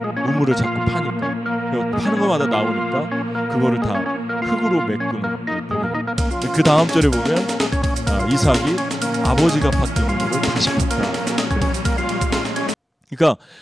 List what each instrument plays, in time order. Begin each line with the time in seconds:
Already playing: string section A#2 F3 A#3
0.04 tonewheel organ G#3
0.17 tonewheel organ C#4
0.28 tonewheel organ C#4
0.51 tonewheel organ A#3
0.64 tonewheel organ F4
1.22 tonewheel organ C#4
1.46 tonewheel organ A#3
1.93 tonewheel organ G#3
2.05 tonewheel organ C#4
2.17 tonewheel organ C#4
2.40 tonewheel organ A#3
2.53 tonewheel organ F4
3.12 tonewheel organ C#4
3.35 tonewheel organ A#3
3.82 tonewheel organ G#3
3.95 tonewheel organ C#4
4.06 tonewheel organ C#4
4.29 tonewheel organ A#3
4.42 tonewheel organ F4
5.00 tonewheel organ C#4
5.24 tonewheel organ A#3
5.47 tonewheel organ D#4
5.71 tonewheel organ G#3
5.84 tonewheel organ A#3
5.95 tonewheel organ D#4
6.07 tonewheel organ A#3
6.18 string section A#2 F3 C#4, tonewheel organ A#3, kick, ride, riser, shaker
6.31 tonewheel organ F4, shaker
6.42 ride
6.54 shaker
6.65 snare, ride, shaker
6.78 snare, shaker
6.89 tonewheel organ C#4, snare, ride
7.01 kick, shaker
7.12 tonewheel organ A#3, ride, shaker
7.25 snare, shaker
7.36 snare, ride
7.49 snare, shaker
7.60 tonewheel organ G#3, snare, ride, shaker
7.72 tonewheel organ C#4, kick, shaker
7.83 tonewheel organ C#4, kick, ride
7.96 ride, shaker
8.07 tonewheel organ A#3, kick, ride, shaker
8.19 tonewheel organ F4, shaker
8.31 ride
8.43 kick, shaker
8.54 snare, ride, shaker
8.67 snare, shaker
8.78 tonewheel organ C#4, ride
8.91 snare, shaker
9.02 tonewheel organ A#3, ride, shaker
9.14 ride, shaker
9.25 kick, ride
9.38 snare, shaker
9.49 tonewheel organ G#3, ride, shaker
9.62 tonewheel organ C#4, kick, shaker
9.72 tonewheel organ C#4, kick, ride
9.85 shaker
9.96 tonewheel organ A#3, kick, ride, shaker
10.09 tonewheel organ F4, shaker
10.20 ride
10.33 shaker
10.43 snare, ride, shaker
10.56 snare, shaker
10.67 tonewheel organ C#4, snare, ride
10.80 kick, shaker
10.91 tonewheel organ A#3, ride, shaker
11.03 snare, shaker
11.14 snare, ride
11.27 snare, shaker
11.38 tonewheel organ G#3, snare, ride, shaker
11.51 tonewheel organ C#4, kick, shaker
11.62 tonewheel organ C#4, kick, ride
11.74 ride, shaker
11.85 tonewheel organ A#3, kick, ride, shaker
11.98 tonewheel organ F4, shaker
12.09 ride
12.21 kick, shaker
12.32 snare, ride, shaker
12.45 snare, shaker
12.56 tonewheel organ C#4, ride
12.69 snare, shaker